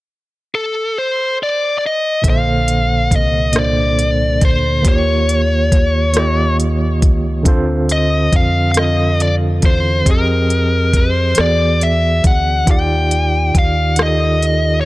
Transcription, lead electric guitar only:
0.55 0.97 A4 medium
0.98 1.37 C5 medium
1.43 1.77 D5 medium
1.78 1.83 D5 medium
1.86 2.28 D#5 medium
2.30 3.15 F5 medium
3.16 3.58 D#5 medium
3.59 4.45 D5 medium
4.45 4.88 C5 medium
4.88 6.56 C#5 medium
7.92 8.35 D#5 medium
8.36 8.70 F5 medium
8.72 8.77 F5 medium
8.79 9.22 D#5 medium
9.22 9.33 D5 medium
9.66 10.09 C5 medium
10.11 10.98 A#4 medium
10.97 11.40 C5 medium
11.41 11.83 D5 medium
11.83 12.22 E5 medium
12.27 12.70 F#5 medium
12.71 13.58 G5 medium
13.59 14.01 F5 medium
14.03 14.81 D#5 medium
14.81 14.85 C#5 medium

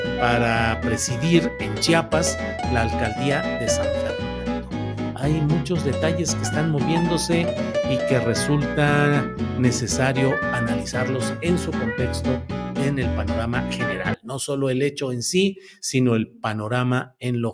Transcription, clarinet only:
0.18 0.43 F#5 loud
0.45 0.84 E5 medium
0.82 0.99 D5 medium
0.98 1.25 C#5 medium
1.24 1.68 B4 medium
8.24 8.34 B4 medium
8.36 8.50 G#4 medium
8.49 8.60 F#4 medium
8.61 8.85 G#4 medium
8.87 9.35 A4 medium
10.16 10.30 B4 medium
10.31 10.66 D5 medium
10.95 11.08 B4 medium
11.08 11.43 C#5 medium
11.72 11.85 C#5 medium
11.86 12.10 B4 medium
13.80 13.94 D5 medium
13.95 14.14 C#5 medium

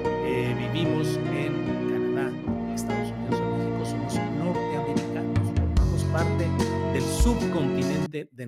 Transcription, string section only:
0.00 2.45 B2 medium
0.00 2.45 D#3 medium
0.00 2.45 D#4 medium
0.00 2.45 D#5 medium
2.48 5.74 A#2 medium
2.48 5.74 F3 medium
2.48 5.74 D4 medium
2.48 5.74 A#4 medium
2.48 5.74 F5 medium
5.77 8.06 F#2 medium
5.77 8.06 F#3 medium
5.77 8.06 A#3 medium
5.77 8.06 G#4 medium
5.77 8.06 E5 medium

